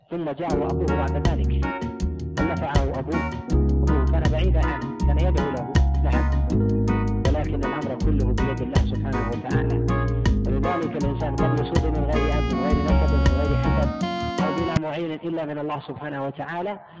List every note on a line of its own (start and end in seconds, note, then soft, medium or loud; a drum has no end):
0.48 3.45 C#4 medium
0.48 3.46 F4 medium
0.48 closed hi-hat medium
0.48 low conga medium
0.52 1.18 D#2 medium
0.52 3.47 F#4 medium
0.52 3.48 A#4 medium
0.69 0.78 D#2 medium
0.69 0.78 A#2 medium
0.69 closed hi-hat soft
0.88 0.96 F#3 medium
0.88 1.01 C#4 medium
0.88 0.96 C#4 medium
0.88 0.97 D#4 medium
0.88 1.01 F#4 medium
0.88 1.02 A#4 medium
0.88 closed hi-hat medium
0.88 high conga soft
0.88 low conga medium
1.08 closed hi-hat soft
1.25 1.59 C#2 medium
1.25 kick medium
1.25 cross-stick medium
1.25 closed hi-hat medium
1.25 high conga soft
1.44 1.53 D#2 medium
1.44 1.53 A#2 medium
1.44 closed hi-hat medium
1.62 1.71 F#3 medium
1.62 1.76 C#4 medium
1.62 1.71 C#4 medium
1.62 1.71 D#4 medium
1.62 1.76 F#4 medium
1.62 1.77 A#4 medium
1.62 closed hi-hat medium
1.82 1.90 D#2 medium
1.82 1.90 A#2 medium
1.82 closed hi-hat medium
1.82 high conga medium
2.00 2.35 D#2 medium
2.00 closed hi-hat medium
2.00 low conga medium
2.20 2.28 D#2 medium
2.20 2.28 A#2 medium
2.20 closed hi-hat soft
2.37 2.56 F2 medium
2.37 2.46 F#3 medium
2.37 2.51 C#4 medium
2.37 2.46 C#4 medium
2.37 2.47 D#4 medium
2.37 2.51 F#4 medium
2.37 2.52 A#4 medium
2.37 cross-stick medium
2.37 closed hi-hat medium
2.37 low conga medium
2.57 2.65 D#2 soft
2.57 2.65 A#2 medium
2.57 closed hi-hat medium
2.75 3.26 D#2 medium
2.75 kick loud
2.75 cross-stick medium
2.75 closed hi-hat medium
2.95 3.03 D#2 medium
2.95 3.03 A#2 medium
2.95 closed hi-hat soft
3.12 3.21 F#3 medium
3.12 3.26 C#4 medium
3.12 3.22 C#4 medium
3.12 3.22 D#4 medium
3.12 3.26 F#4 medium
3.12 3.27 A#4 medium
3.12 open hi-hat medium
3.12 high conga medium
3.32 3.40 D#2 soft
3.32 3.40 A#2 medium
3.32 closed hi-hat soft
3.32 high conga soft
3.48 4.18 C#2 loud
3.48 6.45 B3 medium
3.48 6.46 D#4 medium
3.48 closed hi-hat medium
3.48 low conga medium
3.52 6.47 F4 medium
3.52 6.48 G#4 medium
3.69 3.78 C#3 medium
3.69 closed hi-hat soft
3.87 3.96 F3 medium
3.87 3.97 B3 medium
3.87 4.01 D#4 medium
3.87 3.97 D#4 medium
3.87 4.01 F4 medium
3.87 4.02 B4 medium
3.87 closed hi-hat medium
3.87 high conga soft
3.87 low conga medium
4.07 closed hi-hat soft
4.25 4.59 B1 medium
4.25 kick medium
4.25 cross-stick medium
4.25 closed hi-hat medium
4.25 high conga soft
4.44 4.53 C#3 medium
4.44 closed hi-hat soft
4.62 4.72 F3 medium
4.62 4.72 B3 medium
4.62 4.76 D#4 medium
4.62 4.72 D#4 medium
4.62 4.76 F4 medium
4.62 4.77 B4 medium
4.62 4.81 B5 medium
4.62 closed hi-hat medium
4.82 4.90 C#3 medium
4.82 4.99 A#5 medium
4.82 closed hi-hat medium
4.82 high conga medium
5.00 5.35 C#2 medium
5.00 5.36 A#5 medium
5.00 closed hi-hat medium
5.00 low conga medium
5.19 5.28 C#3 medium
5.19 closed hi-hat medium
5.37 5.56 D#2 medium
5.37 5.47 F3 medium
5.37 5.47 B3 medium
5.37 5.51 D#4 medium
5.37 5.47 D#4 medium
5.37 5.51 F4 medium
5.37 5.52 B4 medium
5.37 5.56 G#5 medium
5.37 cross-stick medium
5.37 closed hi-hat medium
5.37 low conga medium
5.57 5.66 C#3 soft
5.57 5.74 F#5 medium
5.57 closed hi-hat medium
5.75 6.43 C#2 medium
5.75 6.11 F5 medium
5.75 kick loud
5.75 cross-stick loud
5.75 closed hi-hat medium
5.95 6.03 C#3 medium
5.95 closed hi-hat soft
6.12 6.21 F3 medium
6.12 6.22 B3 medium
6.12 6.26 D#4 medium
6.12 6.22 D#4 medium
6.12 6.26 F4 medium
6.12 6.27 B4 medium
6.12 6.48 D#5 medium
6.12 open hi-hat medium
6.12 high conga medium
6.32 6.41 C#3 medium
6.32 closed hi-hat soft
6.32 high conga soft
6.48 9.45 B3 medium
6.48 9.46 D#4 medium
6.48 closed hi-hat medium
6.48 low conga medium
6.52 7.18 G#1 loud
6.52 9.47 F#4 medium
6.52 6.59 A4 medium
6.60 9.52 A#4 medium
6.69 6.78 G#2 medium
6.69 6.78 D#3 medium
6.69 closed hi-hat soft
6.88 6.97 G#3 medium
6.88 6.97 B3 medium
6.88 7.01 D#4 medium
6.88 7.02 F#4 medium
6.88 6.97 F#4 medium
6.88 7.02 B4 medium
6.88 closed hi-hat medium
6.88 high conga soft
6.88 low conga medium
7.08 closed hi-hat soft
7.25 7.59 F#1 medium
7.25 kick loud
7.25 cross-stick medium
7.25 closed hi-hat medium
7.25 high conga soft
7.44 7.53 G#2 medium
7.44 7.53 D#3 medium
7.44 closed hi-hat soft
7.63 7.72 G#3 medium
7.63 7.72 B3 medium
7.63 7.76 D#4 medium
7.63 7.72 F#4 medium
7.63 7.77 F#4 medium
7.63 7.77 B4 medium
7.63 closed hi-hat medium
7.82 7.91 G#2 medium
7.82 7.91 D#3 medium
7.82 closed hi-hat medium
7.82 high conga medium
8.00 8.35 G#1 medium
8.00 closed hi-hat medium
8.00 low conga medium
8.20 8.28 G#2 medium
8.20 8.28 D#3 medium
8.20 closed hi-hat medium
8.38 8.56 A#1 medium
8.38 8.47 G#3 medium
8.38 8.47 B3 medium
8.38 8.51 D#4 medium
8.38 8.52 F#4 medium
8.38 8.47 F#4 medium
8.38 8.52 B4 medium
8.38 cross-stick medium
8.38 closed hi-hat medium
8.38 low conga medium
8.57 8.66 G#2 medium
8.57 8.66 D#3 medium
8.57 closed hi-hat medium
8.75 9.27 G#1 medium
8.75 kick loud
8.75 cross-stick loud
8.75 closed hi-hat medium
8.95 9.03 G#2 medium
8.95 9.03 D#3 medium
8.95 closed hi-hat soft
9.13 9.22 G#3 medium
9.13 9.22 B3 medium
9.13 9.26 D#4 medium
9.13 9.27 F#4 medium
9.13 9.22 F#4 medium
9.13 9.27 B4 medium
9.13 open hi-hat medium
9.13 high conga medium
9.32 9.41 G#2 medium
9.32 9.41 D#3 soft
9.32 closed hi-hat soft
9.32 high conga soft
9.48 11.33 C#4 medium
9.48 11.34 F4 medium
9.48 11.35 G#4 medium
9.48 closed hi-hat medium
9.48 low conga medium
9.52 10.27 A#1 loud
9.52 11.36 A#4 medium
9.70 9.78 A#2 medium
9.70 9.78 F3 medium
9.70 closed hi-hat soft
9.88 9.97 A#3 medium
9.88 9.97 C#4 medium
9.88 10.02 F4 medium
9.88 10.02 G#4 medium
9.88 9.97 G#4 medium
9.88 10.02 C#5 loud
9.88 closed hi-hat medium
9.88 high conga soft
9.88 low conga medium
10.08 closed hi-hat soft
10.26 10.60 G#1 medium
10.26 kick medium
10.26 cross-stick medium
10.26 closed hi-hat medium
10.26 high conga soft
10.45 10.54 A#2 medium
10.45 10.54 F3 medium
10.45 closed hi-hat soft
10.63 10.72 A#3 medium
10.63 10.72 C#4 medium
10.63 10.77 F4 medium
10.63 10.77 G#4 medium
10.63 10.72 G#4 medium
10.63 10.78 C#5 medium
10.63 10.98 C#6 medium
10.63 open hi-hat medium
10.83 10.91 A#2 medium
10.83 10.91 F3 medium
10.83 closed hi-hat medium
10.83 high conga medium
11.01 11.36 A#1 medium
11.01 11.19 A#5 medium
11.01 closed hi-hat medium
11.01 low conga medium
11.20 11.29 A#2 medium
11.20 11.28 F3 medium
11.20 11.37 G#5 medium
11.20 closed hi-hat soft
11.38 11.56 B1 medium
11.38 11.47 A#3 medium
11.38 12.51 C#4 medium
11.38 11.47 C#4 medium
11.38 12.51 F4 medium
11.38 11.52 F4 medium
11.38 11.47 G#4 medium
11.38 11.52 G#4 medium
11.38 12.51 G#4 soft
11.38 12.52 A#4 medium
11.38 11.53 C#5 medium
11.38 11.56 G#5 medium
11.38 closed hi-hat medium
11.38 low conga medium
11.57 11.66 A#2 medium
11.57 11.66 F3 medium
11.57 11.75 F#5 medium
11.57 closed hi-hat medium
11.75 12.43 A#1 medium
11.75 12.47 F5 medium
11.75 kick loud
11.75 cross-stick loud
11.75 closed hi-hat medium
11.95 12.04 A#2 medium
11.95 12.04 F3 medium
11.95 closed hi-hat soft
12.13 12.22 A#3 medium
12.13 12.22 C#4 medium
12.13 12.27 F4 medium
12.13 12.27 G#4 medium
12.13 12.23 G#4 medium
12.13 12.54 G#4 medium
12.13 12.28 C#5 medium
12.13 open hi-hat medium
12.13 high conga medium
12.32 12.41 A#2 medium
12.32 12.41 F3 soft
12.32 closed hi-hat soft
12.32 high conga medium
12.49 14.77 F#3 medium
12.49 14.77 A#3 medium
12.49 14.77 C#4 medium
12.49 closed hi-hat medium
12.49 low conga medium
12.53 12.92 F#4 loud
12.53 14.77 F5 medium
12.70 12.79 D#2 medium
12.70 12.87 D#2 medium
12.70 12.79 A#2 medium
12.70 closed hi-hat soft
12.88 13.23 C#2 medium
12.88 12.97 F#3 medium
12.88 13.02 C#4 medium
12.88 12.98 C#4 medium
12.88 13.86 C#4 loud
12.88 12.98 D#4 medium
12.88 13.02 F#4 medium
12.88 13.03 A#4 loud
12.88 closed hi-hat medium
12.88 high conga medium
12.88 low conga medium
13.08 13.16 D#2 medium
13.08 13.16 A#2 medium
13.08 closed hi-hat soft
13.26 13.44 D#2 loud
13.26 kick loud
13.26 cross-stick loud
13.26 closed hi-hat medium
13.45 13.63 B1 medium
13.45 13.54 D#2 medium
13.45 13.54 A#2 medium
13.45 closed hi-hat medium
13.63 13.82 C#2 loud
13.63 13.72 F#3 medium
13.63 13.77 C#4 medium
13.63 13.73 C#4 medium
13.63 13.73 D#4 medium
13.63 13.77 F#4 loud
13.63 13.78 A#4 medium
13.63 closed hi-hat medium
13.83 13.91 D#2 medium
13.83 13.91 A#2 medium
13.83 14.02 D#4 medium
13.83 closed hi-hat medium
14.01 14.42 F4 loud
14.01 closed hi-hat medium
14.01 low conga medium
14.20 14.29 D#2 medium
14.20 14.29 A#2 medium
14.20 closed hi-hat medium
14.38 14.47 F#3 medium
14.38 14.52 C#4 medium
14.38 14.47 C#4 medium
14.38 14.48 D#4 medium
14.38 14.52 F#4 medium
14.38 14.77 F#4 loud
14.38 14.53 A#4 medium
14.38 cross-stick medium
14.38 closed hi-hat medium
14.38 low conga medium
14.58 14.66 D#2 medium
14.58 14.66 A#2 soft
14.58 closed hi-hat medium